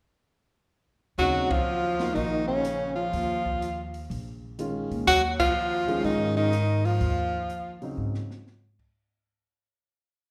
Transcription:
1.18 upright bass D#2, grand piano C#3 F#3 C4 D#4, alto saxophone F#3, tenor saxophone F#4, open hi-hat
1.50 alto saxophone F3, tenor saxophone F4, kick, ride
1.99 grand piano A#3 D#4 F4 F#4, snare, open hi-hat
2.13 upright bass A#1, alto saxophone D#3, tenor saxophone D#4, open hi-hat
2.46 alto saxophone C#3, tenor saxophone C#4
2.65 closed hi-hat
2.96 alto saxophone F3, tenor saxophone F4
3.13 upright bass D#2, open hi-hat
3.46 kick
3.62 closed hi-hat
3.94 open hi-hat
4.10 upright bass A#1, open hi-hat
4.58 grand piano D#3 G#3 C#4 F4, closed hi-hat
4.91 upright bass A#2, open hi-hat
5.07 upright bass D#2, alto saxophone F#3, tenor saxophone F#4, open hi-hat
5.39 alto saxophone F3, tenor saxophone F4, kick, ride
5.87 grand piano D#3 G#3 C#4 F4, open hi-hat
6.04 upright bass G#2, alto saxophone D#3, tenor saxophone D#4, open hi-hat
6.37 alto saxophone D#3, tenor saxophone D#4
6.53 closed hi-hat
6.85 alto saxophone F3, tenor saxophone F4, open hi-hat
7.00 upright bass D#2, open hi-hat
7.50 closed hi-hat
7.82 grand piano C#3 F#3 C4 D#4, open hi-hat
7.97 upright bass G#2
8.14 snare
8.31 snare
8.47 snare
8.79 kick, crash

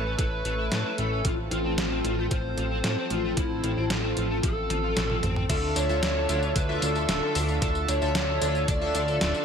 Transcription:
Already playing: analog synth bass A1, analog synth pad A3 A4 B4 C#5 E5, lead electric guitar B4
0.05 overdriven electric guitar C#4
0.19 analog synth bass A1, overdriven electric guitar A3, lead electric guitar B4, kick, closed hi-hat
0.45 analog synth bass A1, overdriven electric guitar A3, closed hi-hat
0.58 overdriven electric guitar E4
0.72 analog synth bass A2, overdriven electric guitar A3, snare, closed hi-hat
0.85 overdriven electric guitar E4
0.98 analog synth bass A1, overdriven electric guitar A3, lead electric guitar A4, closed hi-hat
1.12 overdriven electric guitar C#4
1.25 analog synth bass A1, analog synth pad F3 C4 A4, overdriven electric guitar F3, lead electric guitar F4, kick, closed hi-hat
1.51 analog synth bass A1, overdriven electric guitar F3, lead electric guitar F4, closed hi-hat
1.64 analog synth bass A1, overdriven electric guitar C4
1.78 analog synth bass A1, overdriven electric guitar F3, snare, closed hi-hat
1.91 overdriven electric guitar C4
2.04 analog synth bass A1, overdriven electric guitar F3, closed hi-hat
2.18 overdriven electric guitar A3
2.31 analog synth bass A1, overdriven electric guitar F3, lead electric guitar C5, kick, closed hi-hat
2.57 analog synth bass A1, overdriven electric guitar F3, closed hi-hat
2.71 overdriven electric guitar C4
2.84 analog synth bass A2, overdriven electric guitar F3, snare, closed hi-hat
2.97 overdriven electric guitar C4
3.10 analog synth bass A1, overdriven electric guitar F3, lead electric guitar F4, closed hi-hat
3.24 overdriven electric guitar A3
3.37 analog synth bass A1, overdriven electric guitar F3, lead electric guitar E4, kick, closed hi-hat
3.64 analog synth bass A1, overdriven electric guitar F3, closed hi-hat
3.77 analog synth bass A1, overdriven electric guitar C4
3.90 analog synth bass A1, overdriven electric guitar F3, lead electric guitar F4, snare, closed hi-hat
4.03 overdriven electric guitar C4
4.17 analog synth bass A1, overdriven electric guitar F3, closed hi-hat
4.30 overdriven electric guitar A3
4.43 analog synth bass A1, overdriven electric guitar F3, lead electric guitar A4, kick, closed hi-hat
4.70 analog synth bass A1, overdriven electric guitar F3, closed hi-hat, high tom
4.83 overdriven electric guitar F4
4.96 analog synth bass A1, overdriven electric guitar F3, snare, closed hi-hat, mid tom
5.10 overdriven electric guitar F3, mid tom
5.23 analog synth bass A1, overdriven electric guitar C4, closed hi-hat, mid tom
5.36 overdriven electric guitar C4, mid tom
5.49 analog synth bass D2, analog polysynth D3 D4 F4 A4 E5, analog synth pad D3 D4 F4 A4 E5, overdriven electric guitar D4, lead electric guitar A4, kick, closed hi-hat, crash, tambourine
5.76 analog synth bass D2, overdriven electric guitar D4, lead electric guitar C#5, closed hi-hat, tambourine
5.89 analog synth bass D2, analog polysynth D3 D4 F4 A4 E5, overdriven electric guitar A4, tambourine
6.03 analog synth bass D2, overdriven electric guitar D4, snare, closed hi-hat, tambourine
6.16 overdriven electric guitar A4
6.29 analog synth bass D2, analog polysynth D3 D4 F4 A4 E5, overdriven electric guitar D4, closed hi-hat, tambourine
6.43 overdriven electric guitar F4, tambourine
6.55 analog synth bass D2, overdriven electric guitar D4, lead electric guitar B4, kick, closed hi-hat, tambourine
6.69 analog polysynth D3 D4 F4 A4 E5
6.82 analog synth bass D2, overdriven electric guitar D4, lead electric guitar A4, closed hi-hat, tambourine
6.95 overdriven electric guitar A4, tambourine
7.09 analog synth bass D1, analog polysynth D3 D4 F4 A4 E5, overdriven electric guitar D4, snare, closed hi-hat, tambourine
7.22 overdriven electric guitar A4
7.35 analog synth bass D2, overdriven electric guitar D4, open hi-hat, tambourine
7.49 overdriven electric guitar F4, tambourine
7.62 analog synth bass D2, analog polysynth D3 D4 F4 A4 E5, overdriven electric guitar D4, lead electric guitar A4, kick, closed hi-hat, tambourine
7.75 tambourine
7.88 analog synth bass D2, overdriven electric guitar D4, lead electric guitar C#5, closed hi-hat, tambourine
8.02 analog synth bass D2, analog polysynth D3 D4 F4 A4 E5, overdriven electric guitar A4, tambourine
8.15 analog synth bass D2, overdriven electric guitar D4, snare, closed hi-hat, tambourine
8.28 overdriven electric guitar A4
8.41 analog synth bass D2, analog polysynth D3 D4 F4 A4 E5, overdriven electric guitar D4, closed hi-hat, tambourine
8.55 overdriven electric guitar F4, tambourine
8.68 analog synth bass D2, overdriven electric guitar D4, lead electric guitar D5, kick, closed hi-hat, tambourine
8.81 analog polysynth D3 D4 F4 A4 E5
8.95 analog synth bass D2, overdriven electric guitar D4, lead electric guitar D5, closed hi-hat, tambourine
9.08 overdriven electric guitar A4, tambourine
9.21 analog synth bass D1, analog polysynth D3 D4 F4 A4 E5, overdriven electric guitar D4, snare, closed hi-hat, tambourine
9.34 overdriven electric guitar A4, tambourine

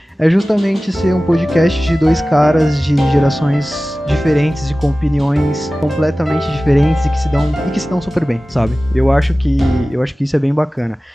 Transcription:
0.38 snare
0.57 snare
0.74 snare
0.93 upright bass F1, grand piano C4 E4 A4, kick, open hi-hat
1.32 grand piano D5
1.48 grand piano D3 G3 C4 E4 C5, closed hi-hat
1.67 upright bass C2
1.86 upright bass D#2, grand piano E5, open hi-hat
2.04 upright bass D2, grand piano A#4 C5 F#5, kick, open hi-hat
2.41 grand piano C3 F3 A#3 D4 F5
2.59 grand piano F5, closed hi-hat
2.79 upright bass F2
2.97 upright bass D2, grand piano A#4 C5 G5, snare, ride
3.15 upright bass G1, grand piano C3 F3 A#3 D4
3.53 grand piano E5
3.71 grand piano D5, closed hi-hat
4.07 upright bass C#2, grand piano E4 G4 C5, kick, open hi-hat
4.25 upright bass C2, kick, open hi-hat
4.81 closed hi-hat
5.18 muted upright bass stroke, snare
5.36 upright bass F2, grand piano D3 G3 C4 E4 A4, kick, open hi-hat
5.72 grand piano D5
5.90 grand piano C5, closed hi-hat
6.26 grand piano G4 E5
6.30 grand piano A4
6.45 upright bass C2, kick, open hi-hat
6.79 grand piano G5
6.83 grand piano C5 E5, kick, ride
7.34 grand piano E5, open hi-hat
7.38 snare
7.53 upright bass A1, grand piano D3 G3 F5, kick, open hi-hat
7.58 grand piano C4 E4 A4 C5
8.11 closed hi-hat
8.48 upright bass C2, open hi-hat
8.66 upright bass C2, kick, open hi-hat
9.21 closed hi-hat
9.59 upright bass F1, grand piano D3 G3 C4 E4 F5, kick, snare, crash

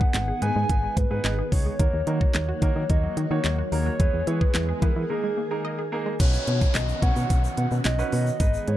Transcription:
Already playing: string machine D#3 G#3 B3 G#4, grand piano B3 D#4 G#4 B4, soft synth lead F#5
0.01 synth arpeggio sound G#4, kick
0.14 fm bass G#1, synth arpeggio sound D#5, soft synth lead F#5, snare, clap, closed hi-hat
0.28 synth arpeggio sound G#4
0.42 fm bass G#2, grand piano B3 D#4 G#4 B4, synth arpeggio sound B3, soft synth lead G#5, closed hi-hat
0.56 fm bass G#2, synth arpeggio sound G#3
0.69 fm bass G#1, synth arpeggio sound D#3, grand piano B3 D#4 G#4 B4, kick, closed hi-hat
0.83 synth arpeggio sound G#3
0.97 fm bass G#2, synth arpeggio sound B3, soft synth lead B4, kick, closed hi-hat
1.11 fm bass G#2, grand piano B3 D#4 G#4 B4, synth arpeggio sound G#4
1.24 fm bass G#1, synth arpeggio sound D#5, snare, clap, closed hi-hat
1.39 synth arpeggio sound G#4
1.52 fm bass C#2, grand piano B3 D#4 G#4 C#5, soft synth lead C#5, kick, open hi-hat
1.66 synth arpeggio sound G#3
1.79 fm bass D#2, synth arpeggio sound D#3, string machine F#3 A#3 F#4, grand piano A#3 D#4 F#4 A#4, kick, closed hi-hat, swell
1.93 fm bass D#2
2.07 fm bass D#3, grand piano A#3 D#4 F#4 A#4, closed hi-hat
2.21 synth arpeggio sound F#4, kick
2.34 fm bass D#2, synth arpeggio sound D#5, snare, clap, closed hi-hat
2.49 synth arpeggio sound F#4
2.62 fm bass D#3, grand piano A#3 D#4 F#4 A#4, synth arpeggio sound A#3, kick, closed hi-hat
2.76 fm bass D#3, synth arpeggio sound F#3
2.89 fm bass D#2, synth arpeggio sound D#3, grand piano A#3 D#4 F#4 C#5, soft synth lead D#5, kick, closed hi-hat
3.03 synth arpeggio sound F#3
3.17 fm bass D#3, synth arpeggio sound A#3, closed hi-hat
3.31 fm bass D#3, grand piano A#3 D#4 F#4 C#5, synth arpeggio sound F#4, soft synth lead C#5
3.44 fm bass D#2, synth arpeggio sound D#5, snare, clap, closed hi-hat
3.58 synth arpeggio sound F#4
3.72 fm bass D#2, grand piano A#3 D#4 F#4 A#4, soft synth lead C#5, open hi-hat
3.86 synth arpeggio sound F#3
3.99 fm bass E2, string machine E3 G#3 B3 G#4, synth arpeggio sound E3, grand piano B3 E4 G#4 B4, kick, closed hi-hat
4.13 fm bass E2
4.27 fm bass E3, grand piano B3 E4 G#4 C#5, soft synth lead B4, closed hi-hat
4.41 synth arpeggio sound G#4, kick
4.54 fm bass E2, synth arpeggio sound E5, snare, clap, closed hi-hat
4.69 synth arpeggio sound G#4
4.82 fm bass E3, grand piano B3 E4 G#4 B4, synth arpeggio sound B3, soft synth lead A#4, kick, closed hi-hat
4.96 fm bass E3, synth arpeggio sound G#3
5.09 string machine D#3 A#3, synth arpeggio sound D#3, grand piano A#3 D#4 G#4 A#4, soft synth lead G#4
5.24 synth arpeggio sound G#3
5.37 synth arpeggio sound A#3
5.51 grand piano A#3 D#4 G#4 A#4, synth arpeggio sound G#4
5.65 synth arpeggio sound D#5
5.79 synth arpeggio sound G#4
5.92 grand piano A#3 D#4 G#4 A#4
6.06 synth arpeggio sound G#3
6.19 fm bass B1, string machine D#3 B3 C#4 F#4, grand piano C#4 D#4 F#4 B4, soft synth lead C#5, kick, closed hi-hat, crash, downlifter, shaker
6.33 shaker
6.47 fm bass B2, closed hi-hat
6.61 kick, shaker
6.74 fm bass B1, soft synth lead D#5, snare, clap, closed hi-hat, shaker
6.89 shaker
7.02 fm bass B2, grand piano C#4 D#4 F#4 C#5, soft synth lead F#5, kick, closed hi-hat
7.16 fm bass B2, shaker
7.30 fm bass B1, kick, closed hi-hat, shaker
7.44 shaker
7.57 fm bass B2, soft synth lead F#5, closed hi-hat
7.71 fm bass B2, shaker
7.84 fm bass B1, soft synth lead D#5, snare, clap, closed hi-hat, shaker
7.98 grand piano C#4 D#4 F#4 B4, shaker
8.12 fm bass B2, soft synth lead D#5, open hi-hat, shaker
8.27 shaker
8.40 fm bass G#1, string machine G#3 B3 G#4, grand piano B3 D#4 G#4 B4, kick, closed hi-hat, shaker
8.54 shaker
8.68 fm bass G#2, soft synth lead C#5, closed hi-hat

